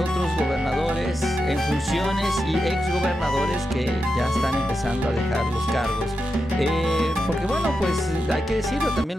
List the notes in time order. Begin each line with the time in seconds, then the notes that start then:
Already playing: D2
0.06 F#3 F#4 F#5 C#6, high conga, low agogo, long guiro
0.22 A5, high conga, low agogo
0.38 A3 A4 C#5 F#5, high conga, low timbale, low agogo, short guiro
0.55 G1, high conga, short guiro
0.72 G3 G4 G5, high conga, low agogo, long guiro
0.88 B3 B4 D5, high conga, low agogo
1.05 D2, high conga, low timbale, short guiro
1.22 F#3 F#4 F#5 G5, high conga, low agogo, short guiro
1.37 F#5, high conga, low agogo, long guiro
1.54 A3 A4 C#5 G5, high conga, low agogo
1.71 A5, high conga, low timbale, short guiro
1.87 A1 C#4 C#5 E5 A#5, high conga, low conga, low agogo, short guiro
2.04 G3 G4 G5 B5, high conga, low agogo, long guiro
2.21 G3 G4 G5 C#6, high conga
2.37 D2 A5, high conga, low timbale, low agogo, short guiro
2.53 F#3 F#4 F#5 G5, high conga, short guiro
2.70 F#3 F#4 F#5, high conga, low agogo, long guiro
2.87 G5, high conga, low agogo
3.03 A3 A4 C#5 A5, high conga, low timbale, low agogo, short guiro
3.19 G1 B5, high conga, short guiro
3.37 G3 G4 G5, high conga, low agogo, long guiro
3.53 B3 B4 D5, high conga, low agogo
3.69 D2, high conga, low timbale, short guiro
3.86 F#3 F#4 F#5, high conga, low agogo, short guiro
4.03 C6, high conga, low agogo, long guiro
4.19 A3 A4 C#5 C#6, high conga, low agogo
4.35 high conga, low timbale, short guiro
4.52 A1 C#4 C#5 E5 D6, high conga, low conga, low agogo, short guiro
4.69 G3 G4 G5, low agogo, long guiro
4.85 G3 G4 G5, high conga
5.01 D2, high conga, low timbale, low agogo, short guiro
5.17 F#3 F#4 F#5, high conga, short guiro
5.34 F#3 F#4 F#5 C6, cowbell, high conga, low agogo, long guiro
5.51 C#6, high conga, low agogo
5.68 A3 A4 C#5, cowbell, high conga, low timbale, low agogo, short guiro
5.84 G1 D6, cowbell, high conga, short guiro
6.01 G3 G4 G5, cowbell, high conga, low agogo, long guiro
6.18 B3 B4 D5, high conga, low agogo
6.33 D2, cowbell, high conga, low timbale, short guiro
6.50 F#3 F#4 F#5, cowbell, high conga, low agogo, short guiro
6.66 C6, cowbell, high conga, low agogo, long guiro
6.83 A3 A4 C#5 C#6, high conga, low agogo
6.99 cowbell, high conga, low timbale, short guiro
7.15 A1 C#4 C#5 E5 D6, cowbell, high conga, low conga, low agogo, short guiro
7.32 G3 G4 G5, cowbell, high conga, low conga, low agogo, long guiro
7.49 G3 G4 G5 C#6, cowbell
7.64 D2 B5, cowbell, high conga, low timbale, low agogo, short guiro
7.81 F#3 F#4 F#5 C#6, cowbell, high conga, short guiro
7.97 F#3 F#4 F#5, cowbell, low agogo, long guiro
8.14 high conga, low agogo
8.30 A3 C#5, cowbell, high conga, low timbale, low agogo, short guiro
8.34 A4
8.47 G1, cowbell, high conga, short guiro
8.64 G3 G4 G5, cowbell, high conga, low agogo, long guiro
8.80 B3 B4 D5 D6, high conga, low agogo
8.96 D2 C#6, cowbell, high conga, low timbale, short guiro